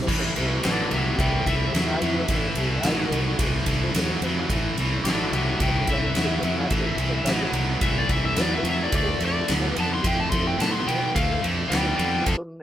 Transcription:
0.07 A1 A2 E3, kick, crash
0.36 C2 A2 E3, ride
0.63 A1 A2 F#3 A4 D5, snare, ride
0.90 C2 A2 F#3 G4 E5, ride
1.18 C2 A2 E3 E5 G5, kick, ride
1.46 C2 A2 E3 E5, kick, ride
1.73 E2 A2 F#3, snare, ride
2.01 F2 A2 F#3, ride
2.28 A1 A2 E3, kick, ride
2.55 C2 A2 E3, ride
2.83 A1 A2 F#3, snare, ride
3.11 C2 A2 F#3, ride
3.39 C2 A2 E3, kick, ride
3.66 C2 A2 E3, kick, ride
3.94 E2 A2 F#3, snare, ride
4.21 F2 A2 F#3, ride
4.50 A1 A2 E3, kick, ride
4.77 C2 A2 E3, ride
5.04 A1 A2 F#3 A4 D5, snare, ride
5.32 C2 A2 F#3 G4 E5, ride
5.60 C2 A2 E3 E5 G5, kick, ride
5.87 C2 A2 E3 E5, kick, ride
6.15 E2 A2 F#3, snare, ride
6.43 F2 A2 F#3, ride
6.70 A1 A2 E3, kick, ride
6.97 C2 A2 E3, ride
7.25 A1 A2 F#3, snare, ride
7.52 C2 A2 F#3, ride
7.81 C2 A2 E3 E5, kick, ride
7.98 D5
8.09 C2 A2 E3 E5, kick, ride
8.25 E5
8.36 E2 A2 F#3, snare, ride
8.42 D5
8.54 E5
8.63 F2 A2 F#3, ride
8.70 E5
8.83 D5
8.91 D2 D3 A3, kick, ride
8.97 D5
9.19 F2 D3 A3, ride
9.25 D5
9.48 D2 D3 B3, snare, ride
9.76 F2 D3 B3, ride
9.80 A5
9.94 C6
10.03 F2 D3 A3 G5, kick, ride
10.20 A5
10.31 F2 D3 A3 C6, kick, ride
10.47 G5
10.59 A2 D3 B3 A5, snare, ride
10.73 C6
10.86 B2 D3 B3 G5, ride
11.15 D2 D3 A3 F5, kick, ride
11.42 F2 D3 A3, ride
11.69 D2 D3 B3 D5 G5, ride
11.73 snare
11.96 F2 D3 B3 D5 G5, ride
12.25 F2 D3 A3 C5 A5, kick, ride

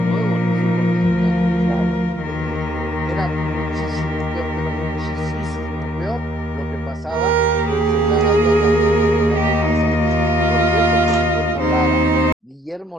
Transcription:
Already playing: A#2 F3 D4 A#4
0.49 D#4
1.06 D2 F4
2.24 D#2 D#3 G4 A#4
7.10 D#2 A#3 G4 A#4
7.68 G#4
8.23 A#4
9.35 G4 D#5
9.64 D#4
9.92 F4
11.59 D#2 C4 D#4 C5
12.13 C5

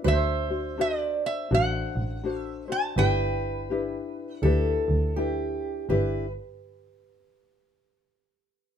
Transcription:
0.04 D2 D4 F#4 A4 C5 E5
0.49 D4 F#4 C5
0.78 D4 F#4 A4 C5 D#5
0.98 D5
1.26 E5
1.51 A1 D4 F#4 A4 C5 F#5
1.96 A1
2.23 D4 F#4 A4 C5
2.37 E5
2.68 D4 F#4 C5 A5
2.96 G1 D4 E4 G4 B4 G5
3.70 D4 E4 G4 B4
4.35 F#5
4.42 D2 D4 E4 G4 A4 B4
4.88 D2
5.16 D4 E4 G4 B4
5.89 G1 D4 E4 G4 B4

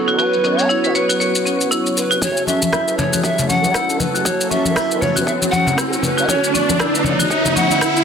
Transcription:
Already playing: F#3 B3 F#4 A4 C#5
0.08 F#4, shaker
0.19 F#4 B4, shaker
0.33 shaker
0.44 C#4, shaker
0.58 C#5, shaker
0.69 E4, shaker
0.84 B4, shaker
0.95 B4 C#5, shaker
1.09 F#4, shaker
1.20 C#5, shaker
1.35 shaker
1.46 C#4, shaker
1.61 shaker
1.71 E4, shaker
1.86 shaker
1.96 B4, shaker
2.11 F#4, shaker
2.22 F#1 F#3 C#4 F#4 G#4 A4 C#5, kick, riser, muted conga, shaker
2.37 shaker
2.47 C#4 E5, muted conga, shaker
2.62 F#2, high conga, shaker
2.73 E4, kick, cross-stick, muted conga, shaker
2.87 B4, shaker
2.98 C#2 C#5, high conga, low conga, shaker
3.13 F#4, muted conga, high conga, shaker
3.23 C#5 E5, kick, shaker
3.38 F#1, muted conga, low conga, shaker
3.48 C#4 F#5, high conga, shaker
3.64 muted conga, shaker
3.74 F#1 E4, kick, cross-stick, shaker
3.89 shaker
3.99 F#1 B4, muted conga, high conga, low conga, shaker
4.14 F#4, shaker
4.25 F#1 F#4 C#5, kick, muted conga, shaker
4.41 shaker
4.50 C#4 E5, muted conga, shaker
4.65 F#2, high conga, shaker
4.76 E4, kick, cross-stick, muted conga, shaker
4.91 B4, shaker
5.01 C#2 C#5, high conga, low conga, shaker
5.16 F#4, muted conga, high conga, shaker
5.26 C#5 E5, kick, shaker
5.42 F#1, muted conga, shaker
5.51 C#4 F#5, high conga, shaker
5.67 muted conga, low conga, shaker
5.78 F#1 E4, kick, cross-stick, shaker
5.93 shaker
6.02 F#1 B4, muted conga, low conga, shaker
6.17 F#4, shaker
6.28 F#1 D3 A3 B3 F#4 C#5, kick, muted conga, shaker
6.44 shaker
6.53 C#4 D5, muted conga, shaker
6.69 F#2, high conga, shaker
6.79 E4, kick, cross-stick, muted conga, shaker
6.94 B4, shaker
7.04 C#2 C#5 D5, high conga, low conga, shaker
7.19 F#4, muted conga, high conga, shaker
7.30 C#5 E5, kick, shaker
7.45 F#1, muted conga, low conga, shaker
7.56 C#4 F#5, high conga, shaker
7.70 muted conga, shaker
7.81 E4, kick, cross-stick, shaker
7.96 shaker

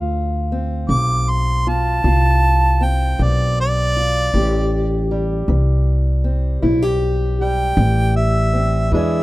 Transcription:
Already playing: D2 D3 F4
0.52 C4
0.89 B1 A3 D6
1.30 C6
1.67 F4 A5
2.04 C2 D3 F4
2.81 C4 G5
3.19 B1 A3
3.23 D5
3.61 D5
3.96 F4
4.34 A1 A2 G4
5.11 G3
5.48 C2 E3
6.24 C4
6.62 B1 A2 E4
6.82 G4
7.41 G3 G5
7.77 A1 E3
8.16 E5
8.54 C4
8.92 E2 E3 G#3 D4 G#4 E5

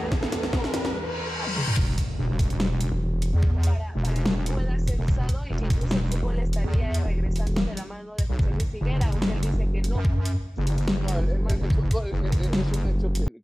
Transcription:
Already playing: E2 E3 G3 A3 B4, riser
0.12 kick, snare
0.23 snare
0.32 snare, closed hi-hat
0.43 snare
0.53 kick, snare
0.64 snare
0.74 snare, closed hi-hat
0.85 snare
0.94 reverse cymbal
1.47 high tom
1.57 mid tom
1.68 mid tom
1.77 E1, kick, crash, impact
1.98 kick, closed hi-hat
2.19 E1
2.30 E1
2.39 kick, open hi-hat
2.50 closed hi-hat
2.60 snare
2.81 closed hi-hat
2.92 E1
3.22 closed hi-hat
3.33 E2
3.43 kick
3.63 closed hi-hat
3.95 E1
4.05 open hi-hat
4.16 closed hi-hat
4.26 snare
4.46 closed hi-hat
4.57 E1
4.87 kick, closed hi-hat
4.99 E1
5.08 E1, kick
5.29 kick, closed hi-hat
5.50 E1
5.61 E1
5.70 kick, open hi-hat
5.81 closed hi-hat
5.91 snare
6.12 closed hi-hat
6.23 E1
6.53 closed hi-hat
6.64 E2
6.74 kick
6.94 closed hi-hat
7.05 E1
7.26 E1
7.36 open hi-hat
7.47 E1, closed hi-hat
7.56 snare
7.77 closed hi-hat
8.18 kick, closed hi-hat
8.29 B1
8.39 F#1, kick
8.60 kick, closed hi-hat
8.81 F#1
8.92 F#1
9.01 kick, open hi-hat
9.12 closed hi-hat
9.22 snare
9.43 closed hi-hat
9.54 F#1
9.84 closed hi-hat
9.95 F#2
10.05 kick
10.25 closed hi-hat
10.57 F#1
10.67 open hi-hat
10.78 closed hi-hat
10.88 snare
11.08 closed hi-hat
11.19 F#1
11.50 kick, closed hi-hat
11.61 F#1
11.70 F#1, kick
11.91 kick, closed hi-hat
12.12 F#1
12.23 F#1
12.32 kick, open hi-hat
12.43 closed hi-hat
12.53 snare
12.74 closed hi-hat
12.85 F#1
13.15 closed hi-hat

